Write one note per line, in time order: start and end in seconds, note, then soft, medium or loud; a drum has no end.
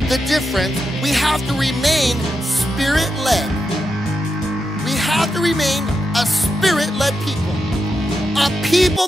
0.01 0.53 C2 medium
0.01 0.36 C3 medium
0.01 0.38 G3 medium
0.01 0.40 C4 medium
0.01 kick loud
0.01 crash medium
0.37 0.73 C3 medium
0.37 0.57 G3 medium
0.37 0.55 C4 medium
0.37 closed hi-hat medium
0.55 0.90 C2 medium
0.55 0.75 G3 medium
0.55 0.76 C4 medium
0.55 kick medium
0.55 closed hi-hat medium
0.74 1.10 C3 medium
0.74 0.94 G3 medium
0.74 0.92 C4 medium
0.74 snare loud
0.74 closed hi-hat medium
0.93 1.11 G3 soft
0.93 1.13 C4 medium
1.11 1.45 C2 medium
1.11 1.84 C3 medium
1.11 1.67 G3 medium
1.11 1.66 C4 medium
1.11 closed hi-hat medium
1.48 1.82 B1 medium
1.48 closed hi-hat medium
1.66 1.85 G3 medium
1.66 1.87 C4 medium
1.84 2.20 C3 medium
1.84 2.05 G3 medium
1.84 2.03 C4 medium
1.84 kick medium
1.84 closed hi-hat medium
2.03 2.37 D#2 medium
2.03 2.21 G3 medium
2.03 2.23 C4 medium
2.21 2.56 C3 medium
2.21 2.57 G3 medium
2.21 2.59 C4 medium
2.21 snare medium
2.21 closed hi-hat medium
2.57 2.93 B1 medium
2.57 2.93 C3 medium
2.57 2.78 G3 medium
2.57 2.76 C4 medium
2.57 closed hi-hat medium
2.77 2.94 G3 medium
2.77 6.27 C4 medium
2.94 3.50 G#1 medium
2.94 3.31 G#2 medium
2.94 3.31 D#3 medium
2.94 3.33 G#3 loud
2.94 kick medium
2.94 closed hi-hat medium
3.31 3.67 G#2 medium
3.31 3.50 D#3 medium
3.31 3.48 G#3 medium
3.31 kick medium
3.31 closed hi-hat medium
3.49 4.01 C2 medium
3.49 3.67 D#3 medium
3.49 3.69 G#3 medium
3.49 kick medium
3.67 4.04 G#2 medium
3.67 3.87 D#3 medium
3.67 3.86 G#3 loud
3.67 snare loud
3.67 closed hi-hat medium
3.86 4.05 D#3 soft
3.86 4.07 G#3 medium
4.04 4.23 G#1 medium
4.04 4.77 G#2 medium
4.04 4.60 D#3 medium
4.04 4.59 G#3 medium
4.04 closed hi-hat medium
4.25 closed hi-hat medium
4.42 4.76 G#1 medium
4.42 closed hi-hat medium
4.59 4.78 D#3 medium
4.59 4.80 G#3 medium
4.77 5.13 G#2 medium
4.77 4.97 D#3 medium
4.77 4.96 G#3 medium
4.77 closed hi-hat medium
4.96 5.52 G#1 medium
4.96 5.14 D#3 medium
4.96 5.16 G#3 medium
4.96 closed hi-hat medium
5.14 5.49 G#2 medium
5.14 5.50 D#3 medium
5.14 5.52 G#3 medium
5.14 snare loud
5.14 closed hi-hat medium
5.50 5.86 D#2 medium
5.50 5.87 G#2 medium
5.50 5.70 D#3 medium
5.50 5.69 G#3 medium
5.50 closed hi-hat medium
5.69 5.87 D#3 medium
5.69 5.89 G#3 medium
5.87 6.40 G#1 loud
5.87 6.23 G#2 medium
5.87 6.24 D#3 medium
5.87 6.25 G#3 medium
5.87 kick loud
5.87 closed hi-hat medium
6.23 6.60 G#2 medium
6.23 6.42 D#3 medium
6.23 6.41 G#3 medium
6.23 closed hi-hat medium
6.42 6.78 G#1 medium
6.42 6.60 D#3 medium
6.42 6.63 G#3 medium
6.42 kick medium
6.42 closed hi-hat medium
6.61 6.98 G#2 medium
6.61 6.80 D#3 medium
6.61 6.78 G#3 medium
6.61 snare loud
6.61 closed hi-hat medium
6.79 6.99 D#3 soft
6.79 7.00 G#3 medium
6.99 7.33 G#1 medium
6.99 7.70 G#2 medium
6.99 7.55 D#3 medium
6.99 7.53 G#3 medium
6.99 closed hi-hat medium
7.35 7.70 F1 medium
7.35 closed hi-hat medium
7.54 7.71 D#3 medium
7.54 7.72 G#3 medium
7.71 8.07 G#2 medium
7.71 7.91 D#3 medium
7.71 7.89 G#3 medium
7.71 kick medium
7.71 closed hi-hat medium
7.90 8.25 C2 medium
7.90 8.09 D#3 medium
7.90 8.09 G#3 medium
8.08 8.44 G#2 medium
8.08 8.45 D#3 medium
8.08 8.47 G#3 loud
8.08 snare medium
8.08 closed hi-hat medium
8.45 8.80 G#1 medium
8.45 8.80 G#2 medium
8.45 8.64 D#3 medium
8.45 8.62 G#3 medium
8.45 closed hi-hat medium
8.63 8.81 D#3 medium
8.63 8.82 G#3 medium
8.81 8.97 F1 medium
8.81 8.97 G#2 medium
8.81 8.97 D#3 loud
8.81 8.97 G#3 loud
8.81 kick loud
8.81 closed hi-hat medium